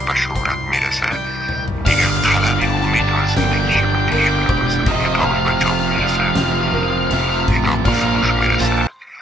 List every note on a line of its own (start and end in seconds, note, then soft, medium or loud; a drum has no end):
0.00 1.82 C2 medium
0.00 0.73 C3 medium
0.00 0.72 D#3 medium
0.00 1.10 G3 medium
0.00 0.36 D5 medium
0.00 0.34 C6 medium
0.35 1.86 C4 medium
0.35 1.11 C5 medium
0.35 0.71 C6 medium
0.35 kick medium
0.35 closed hi-hat medium
0.73 1.47 D#3 medium
0.73 1.13 A5 medium
0.73 closed hi-hat medium
1.11 1.86 G3 medium
1.11 1.49 D5 medium
1.11 1.64 G5 medium
1.11 snare soft
1.48 1.86 D#3 medium
1.48 1.87 C5 medium
1.48 mid tom medium
1.68 floor tom medium
1.85 2.20 G1 loud
1.85 2.97 G2 medium
1.85 3.74 G2 medium
1.85 2.98 D3 loud
1.85 2.97 G3 loud
1.85 2.62 D5 medium
1.85 1.93 F5 loud
1.85 kick loud
1.85 crash loud
1.85 crash medium
1.94 2.01 F5 medium
2.01 2.08 F5 loud
2.09 2.17 F5 medium
2.17 2.24 F5 loud
2.24 2.57 G1 medium
2.24 3.36 A#3 medium
2.24 2.31 F5 medium
2.31 2.39 F5 loud
2.40 2.47 F5 medium
2.48 2.56 F5 loud
2.56 2.61 F5 medium
2.61 2.95 G1 medium
2.61 4.48 G4 medium
2.61 3.37 F5 medium
2.61 2.68 A5 loud
2.61 crash medium
2.68 2.76 A5 medium
2.77 2.85 A5 loud
2.77 snare soft
2.85 2.93 A5 medium
2.94 3.02 A5 loud
2.98 3.33 G1 loud
2.98 4.10 G2 medium
2.98 4.10 D3 medium
2.98 4.09 G3 medium
2.98 3.73 D4 medium
2.98 3.08 A5 medium
3.09 3.16 A5 loud
3.17 3.23 A5 medium
3.24 3.32 A5 medium
3.37 3.70 G1 medium
3.37 4.11 A#3 medium
3.37 3.74 A#4 medium
3.37 3.44 G5 loud
3.37 snare loud
3.37 crash medium
3.44 3.52 G5 medium
3.53 3.60 G5 loud
3.60 3.68 G5 medium
3.68 3.76 G5 loud
3.74 4.08 G1 loud
3.74 4.87 D4 medium
3.74 4.12 D5 medium
3.74 3.83 G5 medium
3.84 3.90 G5 medium
3.90 3.98 G5 medium
4.00 4.08 G5 medium
4.11 4.45 G1 medium
4.11 4.84 G2 medium
4.11 4.85 D3 medium
4.11 4.86 G3 medium
4.11 4.87 A#3 medium
4.11 4.49 A#4 medium
4.11 4.20 G5 loud
4.11 crash medium
4.21 4.27 G5 medium
4.28 4.35 G5 medium
4.36 4.43 G5 medium
4.44 4.49 G5 medium
4.49 4.82 E1 loud
4.49 4.87 G4 medium
4.49 5.22 C5 medium
4.49 4.57 G5 medium
4.49 kick medium
4.58 4.66 G5 loud
4.67 4.74 G5 medium
4.74 4.82 G5 medium
4.82 4.90 G5 medium
4.86 5.20 F1 loud
4.86 5.97 F2 medium
4.86 6.74 F2 medium
4.86 5.97 C3 medium
4.86 5.97 F3 loud
4.86 4.95 D#5 loud
4.86 kick loud
4.86 crash medium
4.96 5.04 D#5 medium
5.05 5.14 D#5 loud
5.14 5.23 D#5 medium
5.23 5.57 F1 medium
5.23 7.10 A3 medium
5.23 5.99 C5 medium
5.23 5.33 F5 loud
5.34 5.40 F5 medium
5.40 5.48 F5 medium
5.48 5.56 F5 medium
5.57 5.64 F5 medium
5.57 crash medium
5.61 5.94 F1 medium
5.61 7.47 F4 medium
5.61 5.72 F5 medium
5.73 5.80 F5 medium
5.80 5.88 F5 medium
5.80 snare soft
5.88 5.96 F5 medium
5.96 6.32 F1 medium
5.96 7.09 C3 medium
5.96 7.08 F3 loud
5.96 6.73 C4 medium
5.96 6.36 D5 medium
5.96 6.03 F5 medium
6.01 7.09 F2 medium
6.01 6.12 F5 medium
6.12 6.20 F5 medium
6.20 6.28 F5 medium
6.28 6.36 F5 medium
6.36 6.69 F1 loud
6.36 6.74 C5 medium
6.36 6.43 F5 medium
6.36 snare loud
6.36 crash medium
6.43 6.51 F5 medium
6.52 6.60 F5 medium
6.61 6.68 F5 medium
6.68 6.75 F5 medium
6.73 7.07 F1 loud
6.73 7.88 C4 medium
6.73 7.11 A#4 medium
6.73 6.83 F5 medium
6.83 6.90 F5 medium
6.90 6.97 F5 medium
6.98 7.05 F5 medium
7.07 7.44 F1 medium
7.07 7.83 F2 medium
7.07 7.86 C5 medium
7.07 7.13 F5 medium
7.07 crash medium
7.11 7.84 C3 medium
7.11 7.85 F3 medium
7.11 7.86 A3 medium
7.11 7.21 F5 medium
7.21 7.29 F5 medium
7.30 7.36 F5 medium
7.37 7.44 F5 medium
7.48 7.81 A1 medium
7.48 7.86 F4 medium
7.48 kick medium
7.85 8.19 A#1 loud
7.85 8.87 A#2 medium
7.85 8.87 F3 loud
7.85 8.87 A#3 loud
7.85 8.61 D5 medium
7.85 7.93 F5 loud
7.85 kick loud
7.85 crash medium
7.94 8.01 F5 medium
8.01 8.07 F5 loud
8.08 8.16 F5 medium
8.16 8.24 F5 loud
8.23 8.56 A#1 medium
8.23 8.87 A#3 medium
8.23 8.32 F5 loud
8.33 8.40 F5 loud
8.40 8.47 F5 medium
8.47 8.55 F5 loud
8.55 8.63 F5 medium
8.60 8.87 A#1 medium
8.60 8.87 F4 medium
8.60 8.87 F5 medium
8.60 8.66 A5 loud
8.60 crash medium
8.67 8.74 A5 medium
8.74 8.82 A5 loud
8.82 8.87 A5 medium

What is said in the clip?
به شهرت می‌رسه دیگر قلم او می‌تونه زندگیش به پیش بره مثلا کتابش به چاپ می‌رسه کتاب به فروش می‌رسه